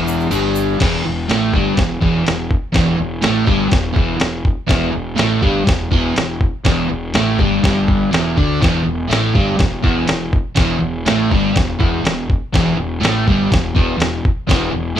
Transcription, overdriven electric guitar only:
Already playing: E2 E3
0.31 G2 G3
0.79 E2 E3
1.05 E2
1.28 A2 A3
1.53 G2 G3
1.77 E2
2.01 E2 E3
2.26 E2
2.72 E2 E3
2.98 E2
3.22 A2 A3
3.46 G2 G3
3.70 E2
3.94 E2 E3
4.18 E2
4.67 E2 E3
4.92 E2
5.16 A2 A3
5.41 G2 G3
5.66 E2
5.91 E2 E3
6.16 E2
6.65 E2 E3
6.89 E2
7.14 A2 A3
7.39 G2 G3
7.62 G2 G3
8.11 E2 E3
8.36 D3 D4
8.61 E2 E3
8.84 E2
9.08 A2 A3
9.34 G2 G3
9.58 E2
9.83 E2 E3
10.07 E2
10.56 E2 E3
10.80 E2
11.06 A2 A3
11.30 G2 G3
11.55 E2
11.79 E2 E3
12.05 E2
12.53 E2 E3
12.77 E2
13.01 A2 A3
13.26 G2 G3
13.51 E2
13.75 E2 E3
13.98 E2
14.47 E2 E3
14.71 E2
14.96 A2

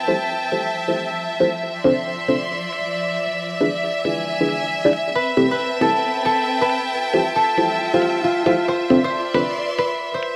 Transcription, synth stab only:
0.08 E4 F4 G4 A4 C5
0.52 E4 F4 G4 A4 C5
0.88 E4 F4 G4 A4 C5
1.40 E4 F4 G4 A4 C5
1.84 C4 D4 F4 A4 C5
2.28 C4 D4 F4 A4 C5
3.61 D4 E4 F4 G#4 B4
4.05 D4 E4 F4 G#4 B4
4.41 D4 E4 F4 G#4 B4
4.85 D4 E4 F4 G#4 D5
5.37 C4 E4 G4 A4 B4
5.81 C4 E4 G4 A4 B4
7.13 E4 F4 G4 A4 C5
7.58 E4 F4 G4 A4 C5
7.94 E4 F4 G4 A4 C5
8.46 E4 F4 G4 A4 C5
8.90 C4 D4 F4 A4 C5
9.34 C4 D4 F4 A4 C5

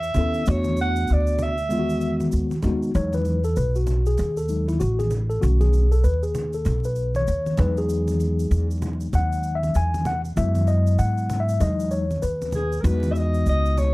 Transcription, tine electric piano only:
0.15 B3 C#4 E4 A4
0.46 A3 B3 D4 F#4
1.69 D#3 G#3 B3 F4
1.79 F#4
2.62 G#3 B3 D#4 F#4
2.94 F#3 G#3 D#4 C#5
3.14 B4
3.45 A4
3.57 B4
3.76 F#4
4.07 G#4
4.37 A4
4.49 F#3 G#3 D#4
4.68 E4
4.80 F#4
4.99 G#4
5.30 A4
5.40 D#3 A3 C#4 F#4
5.61 G#4
5.92 A4
6.04 B4
6.23 G#4
6.54 A4
6.85 B4
7.16 C#5
7.59 F#3 G#3 D#4 B4
7.78 G#4
9.15 F#5
9.55 E5
9.76 G#5
10.07 F#5
10.36 F#3 G#3 B3 E4 E5
10.68 D#5
10.99 F#5
11.40 E5
11.60 F#3 G#3 D#4 D#5
11.91 C#5
12.22 B4
12.83 F#3 B3 D#4 F#4
12.89 G#3

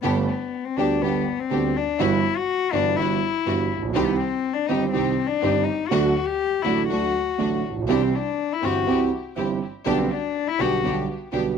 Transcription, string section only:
0.03 B3 D4 G4
0.77 B3 D4 G4
1.02 B3 D4 G4
1.50 B3 D4 G4
1.99 G3 E4 F#4
2.73 G3 E4 F#4
2.97 G3 E4 F#4
3.46 G3 E4 F#4
3.95 C4 D#4 G4
4.68 C4 D#4 G4
4.93 C4 D#4 G4
5.42 C4 D#4 G4
5.91 A3 D4 F#4
6.64 A3 D4 F#4
6.89 A3 D4 F#4
7.38 A3 D4 F#4
7.88 C4 E4 G4
8.62 C4 E4 G4
8.87 C4 E4 G4
9.36 C4 E4 G4
9.86 B3 D4 G4
10.59 B3 D4 G4
10.84 B3 D4 G4
11.32 B3 D4 G4

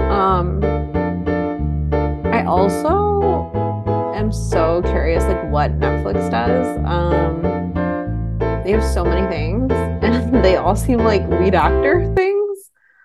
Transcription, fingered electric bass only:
0.30 D2
0.94 F2
1.27 F2
1.59 D2
2.23 F2
2.56 F2
2.88 E2
3.54 G#2
3.86 G#2
4.18 A1
4.82 C2
5.15 C2
5.48 D2
6.12 F2
6.45 F2
6.77 D2
7.43 F2
7.74 F2
8.07 A1
8.72 C2
9.04 C2
9.37 A1
9.69 E2
10.01 E2
10.34 C2
10.65 A1
10.99 E2
11.30 E2
11.62 C2
11.94 A1

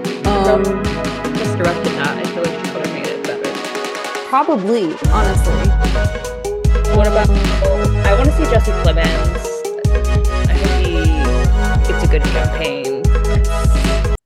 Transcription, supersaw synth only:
0.25 G#3 G#4 B4 D#5 E5
0.85 G#3 G#4 B4 D#5 E5
1.45 G#3 G#4 B4 D#5 E5
1.65 G#3 G#4 B4 D#5 E5
1.85 F#3 F#4 G#4 A#4 E5
2.44 F#3 F#4 G#4 A#4 E5
2.85 F#3 F#4 G#4 A#4 E5
3.44 B3 F#4 G#4 C#5 D#5
4.04 B3 F#4 G#4 C#5 F#5
5.05 G#3 G#4 A#4 B4 C#5 F#5
5.65 G#3 G#4 A#4 B4 C#5 F#5
6.05 G#4 A#4 B4 C#5 F#5
6.65 G#3 G#4 B4 D#5 E5
7.25 G#3 G#4 B4 D#5 E5
7.84 G#3 G#4 B4 D#5 E5
8.04 G#3 G#4 B4 D#5 E5
8.24 F#3 F#4 G#4 A#4 E5
8.84 F#3 F#4
9.25 F#3 F#4 G#4 A#4 E5
9.85 B3 F#4 G#4 C#5 D#5
10.45 G#4
11.05 B3 F#4 G#4 C#5 G#5
11.25 B3 F#4 G#4 C#5 D#5
11.45 G#3 G#4 A#4 B4 C#5 F#5
12.04 G#4 A#4 B4 C#5 F#5
12.45 G#3 G#4 A#4 B4 C#5 F#5
13.05 G#3 G#4 B4 D#5 E5
13.65 G#3 D#5

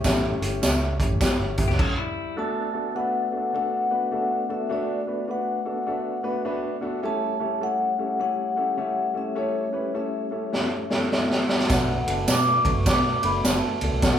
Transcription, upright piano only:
0.04 A3 C#4 E4 G4
0.41 A3 C#4 E4 G4
0.62 A3 C#4 E4 G4
0.99 A3 C#4 E4 G4
1.21 A3 C#4 E4 G4
1.57 A3 C#4 E4 G4
2.36 A3 B3 D4 F#4 A4
2.73 A3 B3 D4 F#4 A4
2.95 A3 B3 D4 F#4 B4
3.32 A3 B3 D4 F#4 A4
3.53 A3 B3 D4 F#4 A4
3.90 A3 B3 D4 F#4 B4
4.11 A3 B3 D4 F#4 A4
4.49 A3 B3 D4 F#4 A4
4.69 A3 B3 D4 F#4 A4
5.07 A3 B3 D4 F#4 B4
5.28 A3 B3 D4 F#4 B4
5.65 A3 B3 D4 F#4 A4
5.86 A3 B3 D4 F#4 A4
6.23 A3 B3 D4 F#4 B4
6.45 A3 B3 D4 F#4 B4
6.81 A3 B3 D4 F#4 A4
7.02 A3 C#4 E4 G4 A4
7.40 A3 C#4 E4 G4 A4
7.60 A3 C#4 E4 G4 A4
7.98 A3 C#4 E4 G4 A4
8.19 A3 C#4 E4 G4 A4
8.56 A3 C#4 E4 G4 A4
8.77 A3 C#4 E4 G4 A4
9.14 A3 C#4 E4 G4 A4
9.35 A3 C#4 E4 G4 A4
9.73 A3 C#4 E4 G4 B4
9.94 A3 C#4 E4 G4 A4
10.31 A3 C#4 E4 G4 A4
10.52 A3 C#4 E4 G4 A4
10.90 A3 C#4 E4 G4 A4
11.11 A3 C#4 E4 G4 A4
11.48 A3 C#4 E4 G4 A4
11.69 A3 B3 D4 F#4 A4
12.06 A3 B3 D4 F#4 A4
12.28 A3 B3 D4 F#4 B4
12.65 A3 B3 D4 F#4 A4
12.86 A3 B3 D4 F#4 A4
13.23 A3 B3 D4 F#4 A4
13.45 A3 B3 D4 F#4 A4
13.82 A3 B3 D4 F#4 A4
14.03 A3 B3 D4 F#4 A4

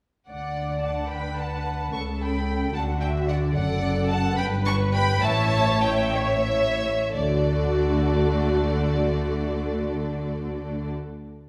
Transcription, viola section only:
0.30 D5
1.12 B4
1.94 A4
2.75 F#4
3.56 A4
4.38 B4
5.24 C#5
6.15 C#5
7.13 A3 F#4

